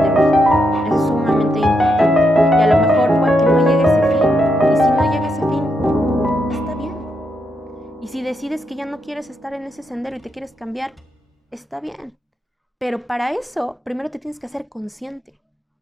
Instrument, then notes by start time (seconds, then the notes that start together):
grand piano
Already playing: G#2 D#3 C#4 G4 C#5 D#5 E5
0.16 D#3 C#4 G4 D#5
0.33 G5
0.46 B5
0.52 G#2 A#5
0.91 D#3 C#4 G4
1.28 D#3 C#4 G4
1.63 G#2 G#5
1.80 F#5
1.99 E3 C#4 G#4 E5
2.16 D#5
2.36 E3 C#4 G#4 E5
2.52 F#5
2.71 G#2 E5
2.89 D#5
3.08 E3 C#4 G#4
3.27 C#5
3.46 E3 C#4 G#4 B4
3.66 C#5
3.84 G#2 D#5
4.02 C#5
4.21 D#3 C#4 G4 D#5
4.39 E5
4.61 D#3 C#4 G4 D#5
4.80 G5
4.98 G#2 A#5
5.42 D#3 C#4 G4
5.79 G#1
5.83 D#2 D#3 C#4 G4
5.94 G#3
6.02 B3
6.10 D#4
6.18 G#4
6.25 B5